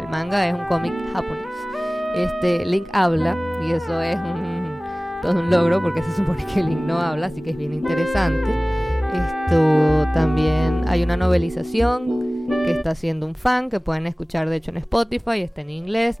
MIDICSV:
0, 0, Header, 1, 4, 480
1, 0, Start_track
1, 0, Tempo, 582524
1, 705, Time_signature, 4, 2, 24, 8
1, 10583, End_track
2, 0, Start_track
2, 0, Title_t, "Flugelhorn"
2, 0, Program_c, 0, 56
2, 0, Note_on_c, 0, 64, 76
2, 224, Note_off_c, 0, 64, 0
2, 229, Note_on_c, 0, 67, 83
2, 451, Note_off_c, 0, 67, 0
2, 477, Note_on_c, 0, 67, 87
2, 695, Note_off_c, 0, 67, 0
2, 712, Note_on_c, 0, 69, 89
2, 932, Note_off_c, 0, 69, 0
2, 955, Note_on_c, 0, 69, 86
2, 1193, Note_on_c, 0, 71, 96
2, 1205, Note_off_c, 0, 69, 0
2, 1435, Note_on_c, 0, 75, 105
2, 1448, Note_off_c, 0, 71, 0
2, 2390, Note_off_c, 0, 75, 0
2, 2634, Note_on_c, 0, 71, 105
2, 3107, Note_on_c, 0, 67, 88
2, 3119, Note_off_c, 0, 71, 0
2, 3583, Note_on_c, 0, 69, 86
2, 3596, Note_off_c, 0, 67, 0
2, 3961, Note_on_c, 0, 67, 86
2, 3973, Note_off_c, 0, 69, 0
2, 4311, Note_on_c, 0, 71, 97
2, 4323, Note_off_c, 0, 67, 0
2, 4924, Note_on_c, 0, 69, 89
2, 4936, Note_off_c, 0, 71, 0
2, 5268, Note_on_c, 0, 67, 78
2, 5280, Note_off_c, 0, 69, 0
2, 5510, Note_on_c, 0, 69, 80
2, 5522, Note_off_c, 0, 67, 0
2, 5988, Note_off_c, 0, 69, 0
2, 6472, Note_on_c, 0, 72, 114
2, 6952, Note_on_c, 0, 69, 107
2, 6964, Note_off_c, 0, 72, 0
2, 7429, Note_off_c, 0, 69, 0
2, 7433, Note_on_c, 0, 67, 108
2, 8389, Note_on_c, 0, 66, 88
2, 8402, Note_off_c, 0, 67, 0
2, 9108, Note_off_c, 0, 66, 0
2, 10311, Note_on_c, 0, 74, 125
2, 10583, Note_off_c, 0, 74, 0
2, 10583, End_track
3, 0, Start_track
3, 0, Title_t, "FM electric piano"
3, 0, Program_c, 1, 5
3, 0, Control_c, 1, 64, 127
3, 0, Note_on_c, 1, 45, 63
3, 0, Note_on_c, 1, 60, 58
3, 0, Note_on_c, 1, 64, 56
3, 0, Note_on_c, 1, 67, 57
3, 0, Note_on_c, 1, 71, 64
3, 667, Note_off_c, 1, 45, 0
3, 674, Note_off_c, 1, 60, 0
3, 674, Note_on_c, 1, 57, 67
3, 682, Note_off_c, 1, 64, 0
3, 689, Note_off_c, 1, 67, 0
3, 694, Note_on_c, 1, 59, 60
3, 697, Note_off_c, 1, 71, 0
3, 714, Note_on_c, 1, 63, 59
3, 716, Control_c, 1, 64, 0
3, 734, Note_on_c, 1, 66, 67
3, 847, Control_c, 1, 64, 127
3, 2585, Note_off_c, 1, 57, 0
3, 2593, Note_on_c, 1, 40, 63
3, 2595, Note_off_c, 1, 59, 0
3, 2605, Note_off_c, 1, 63, 0
3, 2609, Note_on_c, 1, 55, 57
3, 2615, Note_off_c, 1, 66, 0
3, 2624, Note_on_c, 1, 59, 60
3, 2637, Control_c, 1, 64, 0
3, 2639, Note_on_c, 1, 62, 55
3, 2654, Note_on_c, 1, 78, 68
3, 2772, Control_c, 1, 64, 127
3, 4505, Note_off_c, 1, 40, 0
3, 4513, Note_off_c, 1, 55, 0
3, 4513, Note_on_c, 1, 43, 65
3, 4520, Note_off_c, 1, 59, 0
3, 4527, Note_off_c, 1, 62, 0
3, 4529, Note_on_c, 1, 57, 58
3, 4535, Note_off_c, 1, 78, 0
3, 4543, Note_on_c, 1, 59, 59
3, 4555, Control_c, 1, 64, 0
3, 4559, Note_on_c, 1, 62, 61
3, 4573, Note_on_c, 1, 66, 74
3, 4694, Control_c, 1, 64, 127
3, 5465, Note_off_c, 1, 43, 0
3, 5472, Note_on_c, 1, 50, 61
3, 5473, Note_off_c, 1, 57, 0
3, 5480, Note_off_c, 1, 59, 0
3, 5483, Note_on_c, 1, 57, 54
3, 5487, Note_off_c, 1, 62, 0
3, 5495, Note_off_c, 1, 66, 0
3, 5496, Note_on_c, 1, 59, 57
3, 5508, Note_on_c, 1, 60, 58
3, 5516, Control_c, 1, 64, 0
3, 5521, Note_on_c, 1, 64, 59
3, 5532, Note_on_c, 1, 66, 67
3, 5654, Control_c, 1, 64, 127
3, 6424, Note_off_c, 1, 50, 0
3, 6430, Note_off_c, 1, 57, 0
3, 6436, Note_off_c, 1, 59, 0
3, 6439, Note_off_c, 1, 60, 0
3, 6449, Note_off_c, 1, 64, 0
3, 6449, Note_on_c, 1, 60, 79
3, 6454, Note_off_c, 1, 66, 0
3, 6459, Note_on_c, 1, 64, 78
3, 6469, Note_on_c, 1, 67, 81
3, 6474, Control_c, 1, 64, 0
3, 6478, Note_on_c, 1, 72, 96
3, 6599, Control_c, 1, 64, 127
3, 6802, Note_off_c, 1, 60, 0
3, 6806, Note_off_c, 1, 64, 0
3, 6810, Note_on_c, 1, 60, 81
3, 6812, Note_off_c, 1, 67, 0
3, 6816, Note_off_c, 1, 72, 0
3, 6831, Note_on_c, 1, 64, 71
3, 6850, Note_on_c, 1, 67, 72
3, 6871, Note_on_c, 1, 71, 82
3, 7999, Note_off_c, 1, 60, 0
3, 8009, Note_off_c, 1, 64, 0
3, 8019, Note_off_c, 1, 67, 0
3, 8027, Note_on_c, 1, 60, 81
3, 8029, Note_off_c, 1, 71, 0
3, 8035, Note_on_c, 1, 64, 77
3, 8046, Note_on_c, 1, 67, 71
3, 8057, Note_on_c, 1, 71, 87
3, 8124, Note_off_c, 1, 60, 0
3, 8129, Note_off_c, 1, 64, 0
3, 8134, Note_off_c, 1, 67, 0
3, 8139, Note_off_c, 1, 71, 0
3, 8371, Note_on_c, 1, 59, 81
3, 8380, Note_on_c, 1, 63, 80
3, 8390, Note_on_c, 1, 66, 81
3, 8396, Control_c, 1, 64, 0
3, 8401, Note_on_c, 1, 69, 92
3, 8563, Control_c, 1, 64, 127
3, 8720, Note_off_c, 1, 59, 0
3, 8727, Note_off_c, 1, 63, 0
3, 8730, Note_on_c, 1, 59, 78
3, 8732, Note_off_c, 1, 66, 0
3, 8738, Note_off_c, 1, 69, 0
3, 8749, Note_on_c, 1, 63, 69
3, 8770, Note_on_c, 1, 66, 71
3, 8789, Note_on_c, 1, 69, 86
3, 9919, Note_off_c, 1, 59, 0
3, 9929, Note_off_c, 1, 63, 0
3, 9939, Note_off_c, 1, 66, 0
3, 9944, Note_on_c, 1, 59, 79
3, 9949, Note_off_c, 1, 69, 0
3, 9955, Note_on_c, 1, 63, 70
3, 9966, Note_on_c, 1, 66, 70
3, 9977, Note_on_c, 1, 69, 87
3, 10043, Note_off_c, 1, 59, 0
3, 10049, Note_off_c, 1, 63, 0
3, 10054, Note_off_c, 1, 66, 0
3, 10059, Note_off_c, 1, 69, 0
3, 10284, Note_on_c, 1, 59, 92
3, 10294, Note_on_c, 1, 62, 76
3, 10305, Note_on_c, 1, 66, 78
3, 10315, Note_on_c, 1, 67, 95
3, 10317, Control_c, 1, 64, 0
3, 10448, Control_c, 1, 64, 127
3, 10583, Note_off_c, 1, 59, 0
3, 10583, Note_off_c, 1, 62, 0
3, 10583, Note_off_c, 1, 66, 0
3, 10583, Note_off_c, 1, 67, 0
3, 10583, End_track
4, 0, Start_track
4, 0, Title_t, "Analog synth bass"
4, 0, Program_c, 2, 38
4, 6706, Note_on_c, 2, 33, 108
4, 7186, Note_on_c, 2, 31, 105
4, 7198, Note_off_c, 2, 33, 0
4, 7273, Note_off_c, 2, 31, 0
4, 7322, Note_on_c, 2, 36, 97
4, 7462, Note_off_c, 2, 36, 0
4, 7564, Note_on_c, 2, 33, 84
4, 7629, Note_off_c, 2, 33, 0
4, 7803, Note_on_c, 2, 40, 95
4, 7868, Note_off_c, 2, 40, 0
4, 8144, Note_on_c, 2, 35, 84
4, 8565, Note_off_c, 2, 35, 0
4, 8624, Note_on_c, 2, 35, 102
4, 9105, Note_on_c, 2, 33, 110
4, 9117, Note_off_c, 2, 35, 0
4, 9192, Note_off_c, 2, 33, 0
4, 9241, Note_on_c, 2, 39, 98
4, 9382, Note_off_c, 2, 39, 0
4, 9722, Note_on_c, 2, 35, 96
4, 9788, Note_off_c, 2, 35, 0
4, 10545, Note_on_c, 2, 28, 107
4, 10583, Note_off_c, 2, 28, 0
4, 10583, End_track
0, 0, End_of_file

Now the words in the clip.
El manga es un cómic japonés. Este Link habla y eso es un, todo un logro porque se supone que Link no habla, así que es bien interesante. Esto también hay una novelización que está haciendo un fan que pueden escuchar de hecho en Spotify, está en inglés,